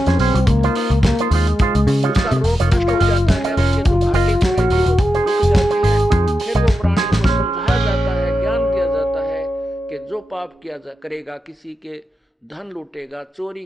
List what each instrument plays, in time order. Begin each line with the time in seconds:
Already playing: french horn C#4
0.06 picked electric bass F2, clean electric guitar C#4 G#4 C5, snare, closed hi-hat
0.19 picked electric bass B1, french horn C4, clean electric guitar C#4 G#4 C5, open hi-hat
0.34 picked electric bass C2, muted clean electric guitar stroke, closed hi-hat
0.47 picked electric bass C#2, french horn A#3, muted clean electric guitar stroke, kick, closed hi-hat
0.63 clean electric guitar D#4 F4 C5, closed hi-hat
0.75 clean electric guitar D#4 F4 C5, open hi-hat
0.90 picked electric bass C#2, muted clean electric guitar stroke, closed hi-hat
1.02 french horn A#3, muted clean electric guitar stroke, kick, snare, closed hi-hat
1.19 clean electric guitar D#4 F4 C5, closed hi-hat
1.31 picked electric bass D#2, french horn G#3, clean electric guitar D#4 F4, open hi-hat
1.35 clean electric guitar C5
1.47 muted clean electric guitar stroke, closed hi-hat
1.59 clean electric guitar D#4 F4 C5, kick, closed hi-hat
1.75 picked electric bass C#2, muted clean electric guitar stroke, closed hi-hat
1.87 picked electric bass C#3, muted clean electric guitar stroke, open hi-hat
2.03 clean electric guitar D#4 F4 C#5, closed hi-hat
2.15 clean electric guitar D#4 F4 C#5, kick, snare, closed hi-hat
2.31 picked electric bass C3, muted clean electric guitar stroke, closed hi-hat
2.44 picked electric bass E1, muted clean electric guitar stroke, open hi-hat
2.60 picked electric bass F1, clean electric guitar D#4 F4 C#5, closed hi-hat
2.71 picked electric bass F#1, french horn F4, muted clean electric guitar stroke, kick, closed hi-hat
2.88 clean electric guitar F4 A#4 C#5, closed hi-hat
3.00 picked electric bass F#1, clean electric guitar F4 A#4 D#5, open hi-hat
3.16 muted clean electric guitar stroke, closed hi-hat
3.29 french horn C#4, muted clean electric guitar stroke, kick, snare, closed hi-hat
3.44 clean electric guitar F4 A#4 D#5, closed hi-hat
3.57 picked electric bass F1, clean electric guitar F4 A#4 C#5, open hi-hat
3.73 muted clean electric guitar stroke, closed hi-hat
3.85 picked electric bass F#1, french horn F4, kick, closed hi-hat
4.01 muted clean electric guitar stroke, closed hi-hat
4.14 picked electric bass F#1, clean electric guitar F4 A#4 D#5, french horn F4, open hi-hat
4.29 muted clean electric guitar stroke, closed hi-hat
4.41 french horn F#4, muted clean electric guitar stroke, kick, snare, closed hi-hat
4.58 picked electric bass A#1, clean electric guitar F4 A#4 C#5, closed hi-hat
4.70 picked electric bass D#1, clean electric guitar F4 A#4 C#5, open hi-hat
4.86 picked electric bass E1, muted clean electric guitar stroke, closed hi-hat
4.99 picked electric bass F1, french horn G#4, muted clean electric guitar stroke, kick, closed hi-hat
5.15 clean electric guitar D#4 G#4 C5, closed hi-hat
5.26 clean electric guitar D#4 G#4 C5, open hi-hat
5.42 picked electric bass F1, muted clean electric guitar stroke, closed hi-hat
5.55 muted clean electric guitar stroke, kick, snare, closed hi-hat
5.71 clean electric guitar D#4 G#4 C5, closed hi-hat
5.83 picked electric bass G#1, clean electric guitar D#4 G#4 C5, open hi-hat
5.98 muted clean electric guitar stroke, closed hi-hat
6.10 picked electric bass F2, clean electric guitar D#4 G#4 C5, kick, closed hi-hat
6.27 picked electric bass D#2, muted clean electric guitar stroke, closed hi-hat
6.40 muted clean electric guitar stroke, open hi-hat
6.55 picked electric bass C2, clean electric guitar D#4 G#4 D#5, closed hi-hat
6.68 muted clean electric guitar stroke, kick, snare
6.84 picked electric bass F2, muted clean electric guitar stroke
6.97 clean electric guitar D#4 G#4 C5, snare
7.12 picked electric bass A1, muted clean electric guitar stroke, snare
7.24 picked electric bass A#1, clean electric guitar C#4 G#4, french horn C#5, kick, snare
7.29 clean electric guitar C5
7.68 picked electric bass A#1, clean electric guitar C#4 G#4, french horn C#5, kick, crash